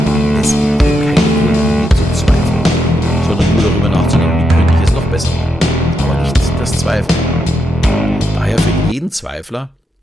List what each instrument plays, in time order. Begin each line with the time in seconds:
0.06 picked electric bass D2, open hi-hat
0.43 picked electric bass D2, open hi-hat
0.80 picked electric bass D3, kick, open hi-hat
1.17 picked electric bass D2, snare, open hi-hat
1.54 open hi-hat
1.91 picked electric bass E1, kick, open hi-hat
2.28 picked electric bass E1, kick, open hi-hat
2.65 picked electric bass E1, snare, open hi-hat
3.02 open hi-hat
3.39 picked electric bass E1, snare
3.58 snare
3.77 picked electric bass E1
3.95 high tom
4.13 picked electric bass E2, mid tom
4.50 floor tom
4.68 floor tom
4.87 picked electric bass E1, kick, closed hi-hat
5.25 picked electric bass E1, closed hi-hat
5.61 picked electric bass E1, snare, closed hi-hat
5.99 picked electric bass C#2, closed hi-hat
6.35 picked electric bass E1, kick, closed hi-hat
6.72 picked electric bass E1, closed hi-hat
7.09 picked electric bass E1, snare, closed hi-hat
7.46 picked electric bass E1, closed hi-hat
7.83 picked electric bass G#1, kick, closed hi-hat
8.21 picked electric bass G#1, closed hi-hat
8.58 picked electric bass G#1, snare, closed hi-hat